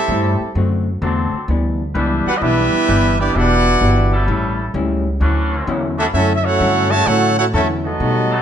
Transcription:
Already playing: trombone section G3 C4 E4 A4, trumpet section C4 G4 A4 E5
0.08 upright bass G2, hollow-body jazz guitar A2 G3 C4 E4
0.40 muted upright bass stroke
0.55 upright bass F#2, hollow-body jazz guitar D3 A3 C4 F#4
1.02 upright bass E2, hollow-body jazz guitar D3 A3 C4 F#4, trombone section F#3 C4 D4 A4
1.33 muted upright bass stroke
1.48 upright bass D2, hollow-body jazz guitar G2 E3 B3 D4
1.95 upright bass C#2, hollow-body jazz guitar G2 E3 B3 D4, trombone section G3 D4 E4 B4
2.26 trumpet section D4 G4 B4 F#5, trombone section F#4, muted upright bass stroke
2.37 trumpet section D#5
2.41 upright bass B1, hollow-body jazz guitar G2 E3 B3 D4, trombone section E3 B3 E4, trumpet section D4 G4 B4 E5
2.73 muted upright bass stroke
2.87 upright bass G1, hollow-body jazz guitar G2 E3 B3 D4, trombone section G3 D4 E4 B4
3.20 trombone section E3 B3 D4, trumpet section B3 E4 G4 D5
3.34 upright bass E1, hollow-body jazz guitar E3 B3 D4 G4, trombone section G3 B3 D4 E4 F#4 B4, trumpet section E4 B4 D5 F#5
3.80 upright bass G1, hollow-body jazz guitar E3 B3 D4 G4
4.12 trombone section G3 C#4 E4 A4
4.26 upright bass A1, hollow-body jazz guitar A2 G3 C#4 E4
4.74 upright bass C#2, hollow-body jazz guitar A2 G3 C#4 E4
5.20 upright bass D2, hollow-body jazz guitar D3 F#3 C#4 E4, trombone section E3 C#4 D4 F#4
5.67 upright bass E2, hollow-body jazz guitar D3 F#3 C#4 E4
5.97 trombone section E3 A3 C#4 D4 E4 F#4, trumpet section C#4 F#4 A4 E5
6.13 upright bass F#2, hollow-body jazz guitar D3 F#3 C#4 E4, trombone section A3 C#4 E4, trumpet section C#4 F#4 A4 E5
6.35 trumpet section E5
6.44 trombone section A3 C#4 F#4, trumpet section E4 A4 C#5 F#5
6.60 upright bass G2, hollow-body jazz guitar D3 F#3 C#4 E4
6.90 trombone section C#3 F#3, trumpet section F#4 C#5 E5 A5
6.94 trombone section A3
7.06 upright bass A2, hollow-body jazz guitar D3 F#3 C#4 E4, trombone section A3 C#4 F#4, trumpet section E4 A4 C#5 F#5
7.37 trombone section A3 C#4 F#4, trumpet section E4 A4 C#5 F#5
7.53 upright bass E2, hollow-body jazz guitar D3 F#3 C#4 E4, trombone section A3 C#4 E4, trumpet section C#4 F#4 A4 E5
7.85 trombone section F#3 A3 D#4, trumpet section B3 F#4 A4 D#5
8.00 upright bass B2, hollow-body jazz guitar B2 G3 A3 D#4
8.31 trombone section F#3 B3 D#4 A4

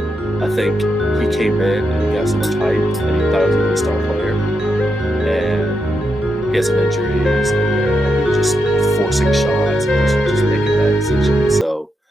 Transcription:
Already playing: double bass D#2, string section F#3 G#3 C4, clarinet G#4
0.00 vibraphone G#4
0.18 double bass G#1, vibraphone F4
0.40 vibraphone F#4, clarinet F#4
0.59 double bass G#1, vibraphone G#4, clarinet A#4
0.82 clarinet G#4
1.00 double bass D#2, vibraphone F#4
1.20 clarinet F#4, vibraphone G#4
1.40 double bass G#1, clarinet F4, vibraphone G#4
1.60 clarinet D#4, vibraphone F#4
1.80 double bass D#2
2.00 vibraphone G#4
2.20 double bass G#1, vibraphone F4, clarinet F4
2.41 clarinet D#4, vibraphone F#4
2.60 double bass G#1, clarinet F#4, vibraphone G#4
2.99 double bass D#2, vibraphone F#4
3.19 vibraphone G#4, clarinet A#4
3.40 double bass G#1, vibraphone G#4
3.60 vibraphone F#4
3.80 double bass D#2, clarinet G#4
4.00 vibraphone G#4
4.20 double bass G#1, vibraphone F4
4.39 vibraphone F#4, clarinet F#4
4.59 double bass G#1, clarinet G#4, vibraphone G#4
4.80 clarinet C5
5.00 double bass D#2, vibraphone F#4
5.20 vibraphone G#4, clarinet C5
5.39 double bass G#1, clarinet G#4, vibraphone G#4
5.60 clarinet F#4, vibraphone F#4
5.81 double bass D#2
6.01 double bass C2, vibraphone G#4
6.21 double bass A#1, vibraphone F4, clarinet G#4
6.42 double bass G#1, clarinet F#4, vibraphone F#4
6.62 double bass G#1, string section F#4 A#4, vibraphone G#4, clarinet A#4
7.04 double bass C#2, vibraphone F#4
7.25 vibraphone G#4, clarinet C5
7.44 double bass G#1, vibraphone G#4
7.65 vibraphone F#4
7.85 double bass C#2, clarinet A#4
8.05 vibraphone G#4
8.25 double bass G#1, vibraphone F#4, clarinet G#4
8.45 clarinet F#4, vibraphone G#4
8.65 double bass G#1, vibraphone G#4, clarinet A#4
9.06 double bass C#2, vibraphone F#4
9.25 vibraphone G#4, clarinet C#5
9.46 double bass G#1, vibraphone G#4
9.66 vibraphone F#4, string section G#4
9.87 double bass C#2, clarinet C5
10.06 vibraphone G#4
10.26 double bass G#1, clarinet F4, vibraphone F#4
10.47 clarinet D#4, vibraphone G#4
10.66 double bass G#1, vibraphone G#4
11.07 double bass C#2, vibraphone F#4
11.26 clarinet F#4, vibraphone G#4
11.47 double bass G#1, vibraphone G#4

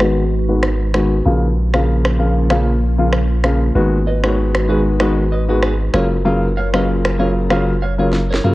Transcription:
Already playing: sub bass G#1, ambient pad G#3 D#4 F#4 B4
0.00 grand piano D#3 G#3 B3 F#4, finger snap, cross-stick
0.48 grand piano D#3 G#3 B3 F#4
0.63 finger snap, cross-stick
0.94 grand piano D#3 G#3 B3 F#4, finger snap, cross-stick
1.25 sub bass A#1, grand piano C#3 F3 A#3 F4, ambient pad A#3 C#4 F4
1.74 grand piano C#3 F3 A#3 F4, finger snap, cross-stick
2.05 finger snap, cross-stick
2.19 grand piano C#3 F3 A#3 F4
2.50 grand piano C#3 F3 A#3 F4, finger snap, cross-stick
2.98 grand piano C#3 F3 A#3 F4
3.13 finger snap, cross-stick
3.44 grand piano C#3 F3 A#3 F4, finger snap, cross-stick
3.75 sub bass G#1, grand piano D#3 G#3 B3 F#4, ambient pad G#3 D#4 F#4 B4
4.07 clean electric guitar B4 D#5
4.23 grand piano D#3 G#3 B3 F#4, clean electric guitar A#4 C#5, finger snap, cross-stick
4.55 finger snap, cross-stick
4.69 grand piano D#3 G#3 B3 F#4, clean electric guitar G#4 B4
5.00 grand piano D#3 G#3 B3 F#4, clean electric guitar B4 D#5, finger snap, cross-stick
5.32 clean electric guitar B4 D#5
5.49 grand piano D#3 G#3 B3 F#4, clean electric guitar G#4 B4
5.63 clean electric guitar G#4 B4, finger snap, cross-stick
5.94 sub bass F#1, grand piano C#3 F#3 A#3 F4, ambient pad F#3 C#4 F4 A#4, clean electric guitar A#4 C#5, finger snap, cross-stick
6.25 grand piano C#3 F#3 A#3 F4
6.57 clean electric guitar C#5 F5
6.73 grand piano C#3 F#3 A#3 F4, clean electric guitar B4 D#5, finger snap, cross-stick
7.05 finger snap, cross-stick
7.19 grand piano C#3 F#3 A#3 F4, clean electric guitar A#4 C#5
7.50 grand piano C#3 F#3 A#3 F4, clean electric guitar C#5 F5, finger snap, cross-stick
7.82 clean electric guitar C#5 F5
7.98 grand piano C#3 F#3 A#3 F4, clean electric guitar A#4 C#5
8.13 snare
8.31 clean electric guitar A#4 C#5, snare
8.44 grand piano C#3 F#3 A#3 F4, clean electric guitar F#4 A#4, mid tom

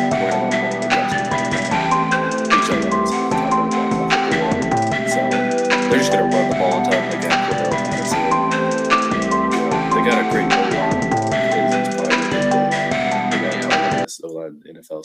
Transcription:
Already playing: analog synth pad E3 G3 B3 G4, pan flute E5
0.11 808-style bass E1, kalimba E5, pan flute F#5, kick, closed hi-hat
0.31 kalimba A5, closed hi-hat
0.51 pan flute E5, closed hi-hat
0.71 closed hi-hat
0.82 closed hi-hat
0.91 kalimba G5, clap, closed hi-hat
1.11 808-style bass E1, pan flute D5, kick, closed hi-hat
1.18 closed hi-hat
1.25 closed hi-hat
1.31 808-style bass E1, pan flute E5, kalimba B5, kick, closed hi-hat
1.38 closed hi-hat
1.45 closed hi-hat
1.51 808-style bass E1, pan flute E5, kick, closed hi-hat, open hi-hat
1.57 closed hi-hat
1.62 closed hi-hat
1.65 closed hi-hat
1.67 closed hi-hat
1.71 808-style bass A1, analog synth pad A3 C4, pan flute G5, kalimba A5, kick, closed hi-hat
1.91 kalimba C6, closed hi-hat
2.11 pan flute C5, closed hi-hat
2.31 closed hi-hat
2.38 closed hi-hat
2.45 closed hi-hat
2.51 kalimba D6, clap, closed hi-hat
2.58 closed hi-hat
2.62 closed hi-hat
2.65 closed hi-hat
2.71 808-style bass C2, pan flute E5, kick, closed hi-hat
2.82 closed hi-hat
2.91 kalimba C6, closed hi-hat
3.12 pan flute F#5, open hi-hat
3.31 808-style bass A1, pan flute G5, kalimba A5, kick, closed hi-hat
3.51 kalimba C6, closed hi-hat
3.71 pan flute F#5, closed hi-hat
3.91 808-style bass A1, kick, open hi-hat
4.11 kalimba G5, clap, closed hi-hat
4.31 808-style bass A1, pan flute E5, kick, closed hi-hat
4.42 kalimba A5
4.51 808-style bass E2, kick, closed hi-hat
4.62 808-style bass A1, kick, closed hi-hat
4.71 808-style bass A2, kalimba G5, kick, closed hi-hat
4.77 closed hi-hat
4.82 closed hi-hat
4.87 closed hi-hat
4.91 808-style bass E1, analog synth pad E3 G3 B3, kalimba E5, pan flute E5, kick, closed hi-hat
5.11 kalimba G5, closed hi-hat
5.31 pan flute B4, closed hi-hat
5.51 closed hi-hat
5.58 closed hi-hat
5.65 closed hi-hat
5.71 kalimba B5, clap, closed hi-hat
5.78 closed hi-hat
5.82 closed hi-hat
5.85 closed hi-hat
5.91 808-style bass G1, pan flute D5, kick, closed hi-hat
6.02 closed hi-hat
6.11 kalimba G5, closed hi-hat
6.31 pan flute E5, open hi-hat
6.51 808-style bass E1, kalimba E5, pan flute F#5, kick, closed hi-hat
6.71 kalimba A5, closed hi-hat
6.91 pan flute E5, closed hi-hat
7.11 closed hi-hat
7.22 closed hi-hat
7.31 kalimba G5, clap, closed hi-hat
7.51 808-style bass E1, pan flute D5, kick, closed hi-hat
7.58 closed hi-hat
7.65 closed hi-hat
7.71 808-style bass E1, pan flute E5, kalimba B5, kick, closed hi-hat
7.78 closed hi-hat
7.85 closed hi-hat
7.91 808-style bass E1, pan flute E5, kick, closed hi-hat, open hi-hat
7.97 closed hi-hat
8.02 closed hi-hat
8.05 closed hi-hat
8.07 closed hi-hat
8.11 808-style bass A1, analog synth pad A3 C4 G4, pan flute G5, kalimba A5, kick, closed hi-hat
8.31 kalimba C6, closed hi-hat
8.51 pan flute C5, closed hi-hat
8.71 closed hi-hat
8.78 closed hi-hat
8.85 closed hi-hat
8.91 kalimba D6, clap, closed hi-hat
8.98 closed hi-hat
9.02 closed hi-hat
9.05 closed hi-hat
9.11 808-style bass C2, pan flute E5, kick, closed hi-hat
9.22 closed hi-hat
9.31 kalimba C6, closed hi-hat
9.51 pan flute F#5, open hi-hat
9.71 808-style bass A1, pan flute G5, kalimba A5, kick, closed hi-hat
9.91 kalimba C6, closed hi-hat
10.11 pan flute F#5, closed hi-hat
10.31 808-style bass A1, kick, open hi-hat
10.51 kalimba G5, clap, closed hi-hat
10.71 808-style bass A1, pan flute E5, kick, closed hi-hat
10.82 kalimba A5
10.91 808-style bass E2, kick, closed hi-hat
11.02 808-style bass A1, kick, closed hi-hat
11.11 808-style bass A2, kalimba G5, kick, closed hi-hat
11.17 closed hi-hat
11.22 closed hi-hat
11.27 closed hi-hat
11.31 808-style bass E1, analog synth pad E3 G3 B3 G4, pan flute E5, kalimba E5, kick, closed hi-hat
11.51 kalimba G5, closed hi-hat
11.71 pan flute B4, closed hi-hat
11.91 closed hi-hat
11.98 closed hi-hat
12.05 closed hi-hat
12.11 kalimba B5, clap, closed hi-hat
12.18 closed hi-hat
12.22 closed hi-hat
12.25 closed hi-hat
12.31 808-style bass G1, pan flute D5, kick, closed hi-hat
12.42 closed hi-hat
12.51 kalimba G5, closed hi-hat
12.71 pan flute E5, open hi-hat
12.91 808-style bass E1, kalimba E5, pan flute F#5, kick, closed hi-hat
13.11 kalimba A5, closed hi-hat
13.31 pan flute E5, closed hi-hat
13.51 closed hi-hat
13.62 closed hi-hat
13.71 kalimba G5, clap, closed hi-hat
13.91 808-style bass E1, pan flute D5, kick, closed hi-hat
13.98 closed hi-hat

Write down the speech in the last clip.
we're going to run the ball they drafted a running back Bijan Robinson is the top running back off the board so they're just going to run the ball a ton they got Cordarrelle Patterson you know they got a great O line is is probably the big thing they got Yeah. probably one of the best O line in NFL.